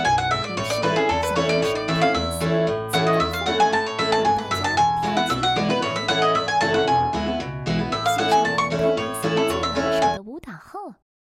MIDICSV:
0, 0, Header, 1, 4, 480
1, 0, Start_track
1, 0, Key_signature, 3, "major"
1, 0, Tempo, 262467
1, 1044, Time_signature, 4, 2, 24, 8
1, 18603, End_track
2, 0, Start_track
2, 0, Title_t, "Mandolin"
2, 0, Program_c, 0, 25
2, 88, Note_on_c, 0, 80, 95
2, 321, Note_off_c, 0, 80, 0
2, 328, Note_on_c, 0, 78, 92
2, 558, Note_off_c, 0, 78, 0
2, 567, Note_on_c, 0, 76, 77
2, 801, Note_off_c, 0, 76, 0
2, 805, Note_on_c, 0, 74, 81
2, 1036, Note_off_c, 0, 74, 0
2, 1043, Note_on_c, 0, 73, 75
2, 1275, Note_off_c, 0, 73, 0
2, 1282, Note_on_c, 0, 74, 102
2, 1512, Note_off_c, 0, 74, 0
2, 1519, Note_on_c, 0, 71, 81
2, 1757, Note_on_c, 0, 68, 85
2, 1758, Note_off_c, 0, 71, 0
2, 1992, Note_on_c, 0, 69, 76
2, 1993, Note_off_c, 0, 68, 0
2, 2235, Note_off_c, 0, 69, 0
2, 2249, Note_on_c, 0, 71, 86
2, 2479, Note_off_c, 0, 71, 0
2, 2488, Note_on_c, 0, 73, 83
2, 2721, Note_off_c, 0, 73, 0
2, 2729, Note_on_c, 0, 74, 102
2, 2959, Note_off_c, 0, 74, 0
2, 2968, Note_on_c, 0, 73, 83
2, 3200, Note_off_c, 0, 73, 0
2, 3207, Note_on_c, 0, 74, 84
2, 3439, Note_off_c, 0, 74, 0
2, 3445, Note_on_c, 0, 76, 81
2, 3677, Note_off_c, 0, 76, 0
2, 3684, Note_on_c, 0, 77, 94
2, 3916, Note_off_c, 0, 77, 0
2, 3923, Note_on_c, 0, 76, 84
2, 4597, Note_off_c, 0, 76, 0
2, 5367, Note_on_c, 0, 78, 85
2, 5603, Note_off_c, 0, 78, 0
2, 5609, Note_on_c, 0, 75, 89
2, 5840, Note_off_c, 0, 75, 0
2, 5850, Note_on_c, 0, 76, 78
2, 6084, Note_off_c, 0, 76, 0
2, 6097, Note_on_c, 0, 77, 88
2, 6324, Note_off_c, 0, 77, 0
2, 6332, Note_on_c, 0, 78, 82
2, 6566, Note_off_c, 0, 78, 0
2, 6581, Note_on_c, 0, 80, 96
2, 6807, Note_off_c, 0, 80, 0
2, 6825, Note_on_c, 0, 81, 96
2, 7053, Note_off_c, 0, 81, 0
2, 7067, Note_on_c, 0, 73, 67
2, 7290, Note_off_c, 0, 73, 0
2, 7291, Note_on_c, 0, 76, 82
2, 7526, Note_off_c, 0, 76, 0
2, 7539, Note_on_c, 0, 81, 111
2, 7761, Note_off_c, 0, 81, 0
2, 7768, Note_on_c, 0, 80, 81
2, 8004, Note_off_c, 0, 80, 0
2, 8019, Note_on_c, 0, 71, 71
2, 8246, Note_off_c, 0, 71, 0
2, 8247, Note_on_c, 0, 76, 86
2, 8483, Note_off_c, 0, 76, 0
2, 8493, Note_on_c, 0, 81, 106
2, 8718, Note_off_c, 0, 81, 0
2, 8726, Note_on_c, 0, 80, 91
2, 9399, Note_off_c, 0, 80, 0
2, 9450, Note_on_c, 0, 78, 85
2, 9681, Note_off_c, 0, 78, 0
2, 9689, Note_on_c, 0, 76, 78
2, 9924, Note_off_c, 0, 76, 0
2, 9932, Note_on_c, 0, 78, 105
2, 10162, Note_off_c, 0, 78, 0
2, 10174, Note_on_c, 0, 74, 75
2, 10407, Note_off_c, 0, 74, 0
2, 10422, Note_on_c, 0, 71, 82
2, 10643, Note_off_c, 0, 71, 0
2, 10650, Note_on_c, 0, 73, 83
2, 10885, Note_off_c, 0, 73, 0
2, 10895, Note_on_c, 0, 76, 88
2, 11119, Note_off_c, 0, 76, 0
2, 11127, Note_on_c, 0, 78, 104
2, 11363, Note_off_c, 0, 78, 0
2, 11372, Note_on_c, 0, 75, 90
2, 11602, Note_off_c, 0, 75, 0
2, 11614, Note_on_c, 0, 76, 75
2, 11844, Note_off_c, 0, 76, 0
2, 11851, Note_on_c, 0, 80, 91
2, 12075, Note_off_c, 0, 80, 0
2, 12082, Note_on_c, 0, 81, 102
2, 12321, Note_off_c, 0, 81, 0
2, 12328, Note_on_c, 0, 78, 83
2, 12560, Note_off_c, 0, 78, 0
2, 12574, Note_on_c, 0, 80, 80
2, 13937, Note_off_c, 0, 80, 0
2, 14489, Note_on_c, 0, 76, 75
2, 14724, Note_off_c, 0, 76, 0
2, 14733, Note_on_c, 0, 77, 88
2, 14960, Note_off_c, 0, 77, 0
2, 14967, Note_on_c, 0, 78, 81
2, 15200, Note_off_c, 0, 78, 0
2, 15207, Note_on_c, 0, 80, 97
2, 15439, Note_off_c, 0, 80, 0
2, 15450, Note_on_c, 0, 81, 92
2, 15684, Note_off_c, 0, 81, 0
2, 15695, Note_on_c, 0, 85, 106
2, 15836, Note_off_c, 0, 85, 0
2, 16415, Note_on_c, 0, 73, 78
2, 17083, Note_off_c, 0, 73, 0
2, 17139, Note_on_c, 0, 69, 69
2, 17364, Note_off_c, 0, 69, 0
2, 17375, Note_on_c, 0, 73, 77
2, 17606, Note_off_c, 0, 73, 0
2, 17613, Note_on_c, 0, 76, 86
2, 18057, Note_off_c, 0, 76, 0
2, 18323, Note_on_c, 0, 80, 99
2, 18603, Note_off_c, 0, 80, 0
2, 18603, End_track
3, 0, Start_track
3, 0, Title_t, "Steel-string acoustic guitar"
3, 0, Program_c, 1, 25
3, 81, Note_on_c, 1, 42, 85
3, 539, Note_off_c, 1, 42, 0
3, 559, Note_on_c, 1, 44, 84
3, 1019, Note_off_c, 1, 44, 0
3, 1045, Note_on_c, 1, 45, 91
3, 1506, Note_on_c, 1, 52, 93
3, 1520, Note_on_c, 1, 57, 86
3, 1532, Note_on_c, 1, 61, 86
3, 1538, Note_on_c, 1, 64, 93
3, 1733, Note_off_c, 1, 64, 0
3, 1749, Note_off_c, 1, 52, 0
3, 1755, Note_on_c, 1, 64, 58
3, 1756, Note_off_c, 1, 57, 0
3, 1762, Note_off_c, 1, 61, 0
3, 1786, Note_on_c, 1, 61, 49
3, 1958, Note_off_c, 1, 45, 0
3, 1990, Note_off_c, 1, 64, 0
3, 2003, Note_on_c, 1, 40, 86
3, 2005, Note_off_c, 1, 61, 0
3, 2477, Note_on_c, 1, 52, 87
3, 2490, Note_on_c, 1, 57, 93
3, 2503, Note_on_c, 1, 61, 89
3, 2508, Note_on_c, 1, 64, 97
3, 2918, Note_off_c, 1, 40, 0
3, 2938, Note_off_c, 1, 52, 0
3, 2945, Note_off_c, 1, 57, 0
3, 2951, Note_off_c, 1, 61, 0
3, 2954, Note_off_c, 1, 64, 0
3, 2969, Note_on_c, 1, 45, 89
3, 3435, Note_on_c, 1, 52, 84
3, 3447, Note_on_c, 1, 57, 88
3, 3458, Note_on_c, 1, 61, 93
3, 3470, Note_on_c, 1, 64, 87
3, 3663, Note_off_c, 1, 64, 0
3, 3674, Note_off_c, 1, 52, 0
3, 3680, Note_off_c, 1, 57, 0
3, 3685, Note_on_c, 1, 64, 59
3, 3686, Note_off_c, 1, 61, 0
3, 3715, Note_on_c, 1, 61, 51
3, 3881, Note_off_c, 1, 45, 0
3, 3915, Note_off_c, 1, 64, 0
3, 3921, Note_on_c, 1, 40, 85
3, 3930, Note_off_c, 1, 61, 0
3, 4398, Note_on_c, 1, 52, 91
3, 4409, Note_on_c, 1, 57, 91
3, 4419, Note_on_c, 1, 61, 90
3, 4431, Note_on_c, 1, 64, 85
3, 4837, Note_off_c, 1, 40, 0
3, 4859, Note_off_c, 1, 52, 0
3, 4865, Note_off_c, 1, 57, 0
3, 4870, Note_off_c, 1, 61, 0
3, 4876, Note_off_c, 1, 64, 0
3, 4884, Note_on_c, 1, 45, 90
3, 5359, Note_on_c, 1, 52, 93
3, 5368, Note_on_c, 1, 57, 90
3, 5381, Note_on_c, 1, 61, 100
3, 5387, Note_on_c, 1, 64, 102
3, 5799, Note_off_c, 1, 45, 0
3, 5820, Note_off_c, 1, 52, 0
3, 5824, Note_off_c, 1, 57, 0
3, 5831, Note_off_c, 1, 61, 0
3, 5834, Note_off_c, 1, 64, 0
3, 5850, Note_on_c, 1, 40, 84
3, 6322, Note_on_c, 1, 52, 89
3, 6336, Note_on_c, 1, 57, 88
3, 6345, Note_on_c, 1, 61, 92
3, 6357, Note_on_c, 1, 64, 97
3, 6762, Note_off_c, 1, 40, 0
3, 6781, Note_off_c, 1, 52, 0
3, 6789, Note_off_c, 1, 57, 0
3, 6793, Note_off_c, 1, 61, 0
3, 6799, Note_off_c, 1, 64, 0
3, 6811, Note_on_c, 1, 45, 84
3, 7284, Note_on_c, 1, 52, 79
3, 7299, Note_on_c, 1, 57, 96
3, 7310, Note_on_c, 1, 61, 96
3, 7317, Note_on_c, 1, 64, 91
3, 7722, Note_off_c, 1, 45, 0
3, 7743, Note_off_c, 1, 52, 0
3, 7750, Note_off_c, 1, 57, 0
3, 7756, Note_off_c, 1, 61, 0
3, 7759, Note_off_c, 1, 64, 0
3, 7771, Note_on_c, 1, 44, 83
3, 8226, Note_off_c, 1, 44, 0
3, 8249, Note_on_c, 1, 42, 86
3, 8705, Note_off_c, 1, 42, 0
3, 8732, Note_on_c, 1, 40, 90
3, 9192, Note_on_c, 1, 52, 85
3, 9204, Note_on_c, 1, 56, 94
3, 9215, Note_on_c, 1, 59, 95
3, 9224, Note_on_c, 1, 64, 101
3, 9425, Note_off_c, 1, 64, 0
3, 9433, Note_off_c, 1, 52, 0
3, 9439, Note_off_c, 1, 56, 0
3, 9445, Note_off_c, 1, 59, 0
3, 9447, Note_on_c, 1, 64, 60
3, 9476, Note_on_c, 1, 59, 49
3, 9643, Note_off_c, 1, 40, 0
3, 9677, Note_off_c, 1, 64, 0
3, 9688, Note_on_c, 1, 47, 85
3, 9692, Note_off_c, 1, 59, 0
3, 10163, Note_on_c, 1, 52, 84
3, 10175, Note_on_c, 1, 56, 89
3, 10185, Note_on_c, 1, 59, 83
3, 10193, Note_on_c, 1, 64, 89
3, 10379, Note_off_c, 1, 64, 0
3, 10399, Note_off_c, 1, 52, 0
3, 10401, Note_on_c, 1, 64, 62
3, 10405, Note_off_c, 1, 56, 0
3, 10410, Note_off_c, 1, 59, 0
3, 10434, Note_on_c, 1, 59, 50
3, 10601, Note_off_c, 1, 47, 0
3, 10634, Note_off_c, 1, 64, 0
3, 10650, Note_off_c, 1, 59, 0
3, 10655, Note_on_c, 1, 45, 86
3, 11129, Note_on_c, 1, 52, 96
3, 11140, Note_on_c, 1, 57, 90
3, 11151, Note_on_c, 1, 61, 94
3, 11160, Note_on_c, 1, 64, 93
3, 11564, Note_off_c, 1, 45, 0
3, 11585, Note_off_c, 1, 52, 0
3, 11591, Note_off_c, 1, 57, 0
3, 11596, Note_off_c, 1, 61, 0
3, 11601, Note_off_c, 1, 64, 0
3, 11615, Note_on_c, 1, 40, 86
3, 12086, Note_on_c, 1, 52, 88
3, 12098, Note_on_c, 1, 57, 92
3, 12108, Note_on_c, 1, 61, 89
3, 12116, Note_on_c, 1, 64, 89
3, 12304, Note_off_c, 1, 64, 0
3, 12320, Note_off_c, 1, 52, 0
3, 12326, Note_off_c, 1, 57, 0
3, 12326, Note_on_c, 1, 64, 60
3, 12331, Note_off_c, 1, 61, 0
3, 12362, Note_on_c, 1, 61, 50
3, 12524, Note_off_c, 1, 40, 0
3, 12556, Note_off_c, 1, 64, 0
3, 12574, Note_off_c, 1, 61, 0
3, 12576, Note_on_c, 1, 40, 89
3, 13039, Note_on_c, 1, 52, 88
3, 13050, Note_on_c, 1, 56, 85
3, 13062, Note_on_c, 1, 59, 88
3, 13070, Note_on_c, 1, 64, 96
3, 13258, Note_off_c, 1, 64, 0
3, 13276, Note_off_c, 1, 52, 0
3, 13280, Note_on_c, 1, 64, 57
3, 13282, Note_off_c, 1, 56, 0
3, 13288, Note_off_c, 1, 59, 0
3, 13311, Note_on_c, 1, 59, 51
3, 13484, Note_off_c, 1, 40, 0
3, 13513, Note_off_c, 1, 64, 0
3, 13529, Note_off_c, 1, 59, 0
3, 13533, Note_on_c, 1, 47, 88
3, 14008, Note_on_c, 1, 52, 85
3, 14021, Note_on_c, 1, 56, 93
3, 14029, Note_on_c, 1, 59, 87
3, 14036, Note_on_c, 1, 64, 106
3, 14219, Note_off_c, 1, 64, 0
3, 14241, Note_off_c, 1, 52, 0
3, 14241, Note_on_c, 1, 64, 62
3, 14247, Note_off_c, 1, 56, 0
3, 14251, Note_off_c, 1, 59, 0
3, 14276, Note_on_c, 1, 59, 50
3, 14443, Note_off_c, 1, 47, 0
3, 14474, Note_off_c, 1, 64, 0
3, 14484, Note_on_c, 1, 45, 86
3, 14491, Note_off_c, 1, 59, 0
3, 14961, Note_on_c, 1, 52, 87
3, 14973, Note_on_c, 1, 57, 83
3, 14982, Note_on_c, 1, 61, 93
3, 14990, Note_on_c, 1, 64, 97
3, 15398, Note_off_c, 1, 45, 0
3, 15420, Note_off_c, 1, 52, 0
3, 15426, Note_off_c, 1, 57, 0
3, 15431, Note_off_c, 1, 61, 0
3, 15435, Note_off_c, 1, 64, 0
3, 15450, Note_on_c, 1, 40, 81
3, 15916, Note_on_c, 1, 52, 78
3, 15931, Note_on_c, 1, 57, 84
3, 15942, Note_on_c, 1, 61, 89
3, 15948, Note_on_c, 1, 64, 92
3, 16136, Note_off_c, 1, 64, 0
3, 16154, Note_off_c, 1, 52, 0
3, 16158, Note_on_c, 1, 64, 58
3, 16162, Note_off_c, 1, 57, 0
3, 16168, Note_off_c, 1, 61, 0
3, 16189, Note_on_c, 1, 61, 44
3, 16360, Note_off_c, 1, 40, 0
3, 16391, Note_off_c, 1, 64, 0
3, 16407, Note_off_c, 1, 61, 0
3, 16407, Note_on_c, 1, 45, 85
3, 16871, Note_on_c, 1, 52, 96
3, 16886, Note_on_c, 1, 57, 99
3, 16896, Note_on_c, 1, 61, 92
3, 16904, Note_on_c, 1, 64, 94
3, 17100, Note_off_c, 1, 64, 0
3, 17112, Note_off_c, 1, 52, 0
3, 17119, Note_off_c, 1, 57, 0
3, 17122, Note_on_c, 1, 64, 64
3, 17124, Note_off_c, 1, 61, 0
3, 17149, Note_on_c, 1, 61, 45
3, 17319, Note_off_c, 1, 45, 0
3, 17353, Note_off_c, 1, 64, 0
3, 17367, Note_off_c, 1, 61, 0
3, 17367, Note_on_c, 1, 40, 89
3, 17830, Note_on_c, 1, 52, 86
3, 17844, Note_on_c, 1, 57, 95
3, 17853, Note_on_c, 1, 61, 103
3, 17860, Note_on_c, 1, 64, 92
3, 18279, Note_off_c, 1, 40, 0
3, 18294, Note_off_c, 1, 52, 0
3, 18301, Note_off_c, 1, 57, 0
3, 18305, Note_off_c, 1, 61, 0
3, 18308, Note_off_c, 1, 64, 0
3, 18328, Note_on_c, 1, 40, 88
3, 18603, Note_off_c, 1, 40, 0
3, 18603, End_track
4, 0, Start_track
4, 0, Title_t, "Upright bass"
4, 0, Program_c, 2, 32
4, 83, Note_on_c, 2, 35, 81
4, 694, Note_off_c, 2, 35, 0
4, 1041, Note_on_c, 2, 33, 91
4, 1653, Note_off_c, 2, 33, 0
4, 1995, Note_on_c, 2, 40, 85
4, 2609, Note_off_c, 2, 40, 0
4, 2958, Note_on_c, 2, 33, 86
4, 3571, Note_off_c, 2, 33, 0
4, 3922, Note_on_c, 2, 40, 86
4, 4534, Note_off_c, 2, 40, 0
4, 4887, Note_on_c, 2, 33, 92
4, 5497, Note_off_c, 2, 33, 0
4, 5847, Note_on_c, 2, 40, 83
4, 6457, Note_off_c, 2, 40, 0
4, 6803, Note_on_c, 2, 33, 81
4, 7109, Note_off_c, 2, 33, 0
4, 7287, Note_on_c, 2, 33, 79
4, 7696, Note_off_c, 2, 33, 0
4, 7762, Note_on_c, 2, 32, 83
4, 8173, Note_off_c, 2, 32, 0
4, 8242, Note_on_c, 2, 30, 80
4, 8653, Note_off_c, 2, 30, 0
4, 8724, Note_on_c, 2, 28, 86
4, 9335, Note_off_c, 2, 28, 0
4, 9684, Note_on_c, 2, 35, 80
4, 10295, Note_off_c, 2, 35, 0
4, 10643, Note_on_c, 2, 33, 82
4, 11254, Note_off_c, 2, 33, 0
4, 11603, Note_on_c, 2, 32, 84
4, 12013, Note_off_c, 2, 32, 0
4, 12090, Note_on_c, 2, 30, 81
4, 12497, Note_off_c, 2, 30, 0
4, 12572, Note_on_c, 2, 28, 93
4, 12876, Note_off_c, 2, 28, 0
4, 13048, Note_on_c, 2, 38, 81
4, 13456, Note_off_c, 2, 38, 0
4, 13538, Note_on_c, 2, 37, 85
4, 13942, Note_off_c, 2, 37, 0
4, 14008, Note_on_c, 2, 35, 82
4, 14416, Note_off_c, 2, 35, 0
4, 14484, Note_on_c, 2, 33, 88
4, 15095, Note_off_c, 2, 33, 0
4, 15443, Note_on_c, 2, 28, 78
4, 16053, Note_off_c, 2, 28, 0
4, 16401, Note_on_c, 2, 33, 82
4, 17012, Note_off_c, 2, 33, 0
4, 17364, Note_on_c, 2, 28, 82
4, 17974, Note_off_c, 2, 28, 0
4, 18328, Note_on_c, 2, 28, 87
4, 18603, Note_off_c, 2, 28, 0
4, 18603, End_track
0, 0, End_of_file